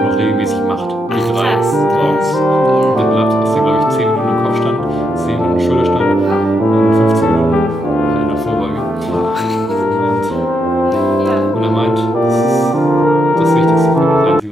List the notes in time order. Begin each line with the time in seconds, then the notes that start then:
Already playing: G2 C4 A#4 G5
0.47 A#3
0.78 F3
1.09 A#2 A#3 G4
1.42 A4
1.72 D3 G3 A#4
2.02 D3
2.33 D#3 G3 G4 C5
2.63 C3
2.94 A2 A3 F#4 D5
3.25 A4
3.55 D3 A4
3.86 C3
4.16 A#2 G3 D4 G4
4.47 D#4
4.78 D2 D4 F4
5.07 E2
5.38 F2 D4 A4
5.69 A4
5.98 G2 D4 A#4
6.30 G4
6.60 A2 C#4 E4
7.22 E2 A4
7.52 G4
7.84 D2 D4 F4
8.45 D2 A3 F4
8.77 E2 G4
9.07 F2 A4
9.38 A2
9.68 G2 A#3 A#4
10.01 D4
10.30 E2 C4 C5
10.61 F2
10.92 G2 E4
11.24 E4
11.53 A2 F4 A4
12.13 A#2 A#3 G4 D5
12.44 C3
12.74 D3 F3 F4 A#4
13.05 A#4
13.35 E3 G3 G4
13.65 A3
13.94 C#3 E3 A4
14.26 D3 F3